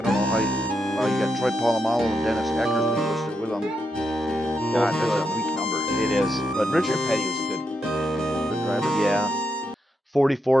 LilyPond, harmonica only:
\new Staff \with { instrumentName = "Harmonica" } { \time 6/8 \key ees \major \tempo 4. = 61 bes''4 aes''8 g''4. | g''2~ g''8 r8 | g''8 g''8 bes''4 bes''8 c'''8~ | c'''8 d'''8 ees'''8 c'''4 r8 |
ees''8 ees''8 g''8 bes''4. | }